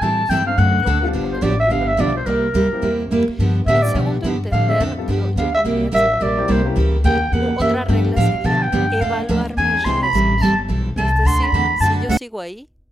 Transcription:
0.01 A2 E3 G3 C4 E4 A4 A5
0.29 G2 E3 G3 C4 E4 A4 G5
0.46 F#3 A3 C4 D4 F#4 F5
0.57 F#2 D3 A3 C4 F#4 A4 F#5
0.86 D2 D3 A3 C4 F#4 A4
1.02 F3 G3 B3 D4 F4
1.13 G1 D3 F3 B3 D4 G4
1.32 C5
1.41 A1 D3 F3 B3 D4 G4 D5
1.60 E5
1.70 G1 D3 F3 B3 D4 G4 F5
1.87 E5
1.97 B1 D3 F3 G3 B3 D4 F4 G4 D5
2.17 C5
2.26 C2 C3 G3 A#3 E4 G4 A#4
2.54 D2 C3 G3 A#3 E4 G4
2.71 G3 A#3 C4 E4 G4, muted upright bass stroke
2.82 E2 C3 G3 A#3 E4 G4
3.11 F2 C3 G3 A#3 E4 G4
3.28 muted upright bass stroke
3.38 G2 D3 F3 B3 D4 G4
3.66 A2 D3 F3 B3 D4 G4 E5
3.82 G3 B3 D4 F4 G4 D5
3.95 B2 D3 F3 B3 D4 G4
4.23 G2 D3 F3 B3 D4 G4
4.52 A2 D3 F3 C4 D4 A4 F5
4.68 A3 C4 D4 F4 A4 E5
4.80 F2 D3 F3 C4 D4 A4
4.97 G3 B3 D4 F4 A4
5.08 G2 D3 F3 B3 D4 G4
5.36 D2 D3 F3 B3 D4 G4 F5
5.55 E5
5.64 C2 C3 G3 A#3 E4 G4
5.92 A1 C3 G3 A#3 E4 G4 E5
6.20 A#1 C3 G3 A#3 E4 G4 D5
6.37 G3 A#3 C4 E4 G4
6.48 C2 C3 G3 A#3 E4 G4 C5
6.65 G3 A#3 C#4 E4 G4
6.76 C#2 C#3 E3 A#3 C#4 G4
7.04 D#2 C#3 E3 A#3 C#4 G4 G5
7.32 E2 C#3 E3 A#3 C#4 G4 F#5
7.59 F#2 C#3 E3 A#3 C#4 G4 E5
7.88 G2 D3 F3 G3 B3 D4 F4 G4
8.16 A2 D3 F3 B3 D4 G4 F5
8.34 muted upright bass stroke
8.44 B2 D3 F3 B3 D4 G4 A5
8.62 G5
8.72 G2 D3 F3 B3 D4 G4
9.01 F2 B2 F3 A3 D4 A4 F5
9.29 D2 B2 F3 A3 D4 A4
9.57 E2 E3 C4 D4 G#4 G#5
9.85 C2 E3 G#3 C4 D4 E4 G4 G#4 C6
10.03 B5
10.13 A1 E3 G3 C4 E4 A4
10.40 G1 E3 G3 C4 E4 A4 A5
10.68 B1 E3 G3 C4 E4 A4
10.96 C2 E3 G3 C4 E4 A4 A5
11.24 D2 D3 A3 C4 F#4 A4 C6
11.43 B5
11.52 E2 D3 A3 C4 F#4 A4
11.80 F#2 D3 A3 C4 F#4 A4 A5
12.08 D2 D3 A3 C4 D4 F#4 A4 F#5

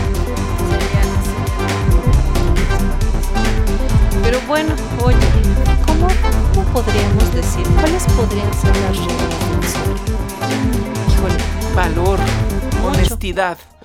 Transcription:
Already playing: D3 G3 B3 F4
0.05 G3, kick, shaker
0.14 F1 F3, snare, ride, shaker
0.27 B3, shaker
0.37 G2, ride, shaker
0.49 G1, shaker
0.59 G1 F3, ride, shaker
0.71 D2 B3 D4 F4 G4, kick, shaker
0.80 G3, snare, clap, ride, shaker
0.93 shaker
1.03 G3, open hi-hat, shaker
1.15 G2, kick, shaker
1.25 G1 G3, ride, shaker
1.37 G1, shaker
1.47 kick, ride, shaker
1.59 G2 B3 D4 F4 G4, ride, shaker
1.69 G3, snare, clap, ride, shaker
1.81 G3, kick, shaker
1.91 F1 F3, ride, shaker
2.03 B3, shaker
2.13 B1, kick, ride, shaker
2.25 shaker
2.35 G2 F3, snare, ride, shaker
2.47 G2, kick, shaker
2.57 F2 G3, clap, ride, shaker
2.69 G1 B3 D4 F4 G4, shaker
2.79 G2 G3, ride, shaker
2.91 shaker
3.01 A1 C3 A3 E4, kick, ride, shaker
3.13 A1, shaker
3.23 ride, shaker
3.35 A2 A3 C4 E4 G4, ride, shaker
3.45 A3, snare, clap, ride, shaker
3.57 A3, kick, shaker
3.67 G1 G3, snare, ride, shaker
3.80 C4, shaker
3.89 A2, ride, shaker
4.02 A1, shaker
4.11 A1 G3, ride, shaker
4.23 E2 A3 C4 E4 G4, kick, shaker
4.34 A3, snare, clap, ride, shaker
4.46 shaker
4.56 A3, open hi-hat, shaker
4.68 A2, kick, shaker
4.78 A1 A3 B3, ride, shaker
4.90 A1, shaker
5.00 kick, ride, shaker
5.12 A2 A3 C4 E4 G4, ride, shaker
5.22 A3, snare, clap, ride, shaker
5.34 A3, kick, shaker
5.44 G1 G3, ride, shaker
5.56 C4, shaker
5.66 D2 A3 C4 E4 G4, kick, ride, shaker
5.78 shaker
5.88 A2 G3, snare, ride, shaker
6.00 A2, kick, shaker
6.10 A3, clap, ride, shaker
6.22 A3 C4 E4 A4, shaker
6.32 A2 A3, ride, shaker
6.44 G1, shaker
6.54 G1 D3 G3 F4, kick, ride, shaker
6.66 G1, shaker
6.76 ride, shaker
6.89 G2 B3 D4 F4 G4, ride, shaker
6.98 G3, snare, clap, ride, shaker
7.10 G3, kick, shaker
7.20 F1 F3, snare, ride, shaker
7.32 B3, kick, shaker
7.42 G2, snare, ride, shaker
7.55 G1, shaker
7.65 G1 F3, ride, shaker
7.77 D2 B3 D4 F4 G4, shaker
7.87 G3, snare, clap, ride, shaker
7.99 shaker
8.09 G3, open hi-hat, shaker
8.21 G2, kick, shaker
8.31 G1 G3, ride, shaker
8.43 G1, shaker
8.53 kick, ride, shaker
8.65 G2 B3 D4 F4 G4, ride, shaker
8.75 G3, snare, clap, ride, shaker
8.87 G3, kick, shaker
8.97 F1 F3, ride, shaker
9.09 B3, snare, ride, shaker
9.19 B1 B3 D4 F4 G4, snare, ride, shaker
9.31 snare, ride, shaker
9.41 G2 F3, snare, ride, shaker
9.53 G2, kick, shaker
9.63 F2 G3, snare, clap, ride, shaker
9.75 G1 B3 D4 F4 G4, snare, ride, shaker
9.85 G2 G3, kick, shaker
9.97 ride, shaker
10.07 A1 C3 A3 E4, kick, ride, shaker
10.19 A1, shaker
10.29 ride, shaker
10.41 A2 A3 C4 E4 G4, ride, shaker
10.51 A3, snare, clap, ride, shaker
10.63 A3, kick, shaker
10.73 G1 G3, snare, ride, shaker
10.85 C4, shaker
10.95 A2, ride, shaker
11.07 A1, shaker
11.17 A1 G3, ride, shaker
11.29 E2 A3 C4 E4 G4, kick, shaker
11.39 A3, snare, clap, ride, shaker
11.51 shaker
11.61 A3, open hi-hat, shaker
11.73 A2, kick, shaker
11.83 A1 A3, ride, shaker
11.96 A1, shaker
12.06 kick, ride, shaker
12.18 A2 A3 C4 E4 G4, ride, shaker
12.28 A3, snare, clap, ride, shaker
12.40 A3, kick, shaker
12.50 G1 G3, ride, shaker
12.62 C4, shaker
12.72 D2 A3 C4 E4 G4, kick, ride, shaker
12.84 shaker
12.94 A2 G3, snare, ride, shaker

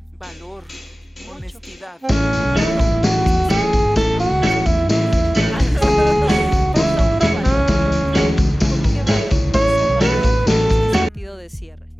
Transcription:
0.23 closed hi-hat
0.69 closed hi-hat
1.16 closed hi-hat
1.63 closed hi-hat
2.03 C4
2.09 A1 E3 A3 C#4 E4, kick, snare, closed hi-hat, tambourine
2.33 closed hi-hat, tambourine
2.44 B1
2.55 E3 A3 C#4 E4 A4 C#5, snare, closed hi-hat, tambourine
2.79 A1, kick, closed hi-hat, tambourine
2.90 A1
3.02 A2 E3 A3 C#4 E4 F#4, snare, closed hi-hat, tambourine
3.26 E2, kick, closed hi-hat, tambourine
3.39 closed hi-hat
3.49 A1 E3 A3 C#4 E4 G#4 A4 C#5, snare, closed hi-hat, tambourine
3.73 G1, kick, snare, closed hi-hat, tambourine
3.84 G#1
3.96 A1 E3 A3 C#4 E4 A4, kick, snare, closed hi-hat, tambourine
4.19 F#4, closed hi-hat, tambourine
4.31 C#2
4.42 A2 E3 A3 C#4 E4 A4 C#5, snare, closed hi-hat, tambourine
4.65 E2 E4, kick, closed hi-hat, tambourine
4.89 A2 E3 A3 C#4 E4, snare, closed hi-hat, tambourine
5.02 closed hi-hat
5.12 E2, kick, closed hi-hat, tambourine
5.25 closed hi-hat
5.35 A1 E3 A3 C#4 E4 A4 C#5, snare, closed hi-hat, tambourine
5.59 B1, kick, snare, closed hi-hat, tambourine
5.71 C2
5.81 C#2 E3 G#3 C#4 E4 G#4, kick, snare, closed hi-hat, tambourine
6.06 closed hi-hat, tambourine
6.17 D2
6.28 E3 G#3 C#4 E4 F#4 G#4 C#5, snare, closed hi-hat, tambourine
6.52 C#2, kick, closed hi-hat, tambourine
6.74 C#3 E3 G#3 C#4 E4, snare, closed hi-hat, tambourine
6.99 G#1, kick, closed hi-hat, tambourine
7.11 closed hi-hat
7.20 E1 E3 G#3 C#4 E4 F#4 G#4 C#5, snare, closed hi-hat, tambourine
7.44 B1 C#4, kick, snare, closed hi-hat, tambourine
7.57 C2
7.68 C#2 E3 G#3 C#4 E4, kick, snare, closed hi-hat, tambourine
7.92 closed hi-hat, tambourine
8.03 D2
8.13 E3 G#3 C#4 E4 F#4 G#4 C#5, snare, closed hi-hat, tambourine
8.37 C#2, kick, closed hi-hat, tambourine
8.60 C#3 E3 G#3 C#4 E4, kick, snare, closed hi-hat, tambourine
8.73 closed hi-hat
8.84 G#1, kick, closed hi-hat, tambourine
9.07 G#2 E4 G#4 C#5 E5, snare, closed hi-hat, tambourine
9.31 C#2 E4 C#5, kick, closed hi-hat, tambourine
9.41 C#2
9.54 A1 E3 A3 C#4 E4 C#5, kick, snare, closed hi-hat, tambourine
9.77 closed hi-hat, tambourine
9.88 B1
10.00 E3 A3 C#4 E4 F#4 A4 B4 C#5, snare, closed hi-hat, tambourine
10.23 A1, kick, closed hi-hat, tambourine
10.46 A1 E3 A3 C#4 F#4 A4, snare, closed hi-hat, tambourine
10.59 closed hi-hat
10.69 A2, kick, closed hi-hat, tambourine
10.83 closed hi-hat
10.92 E2 E3 A3 C#4 E4 F#4 A4 C#5, snare, closed hi-hat, tambourine

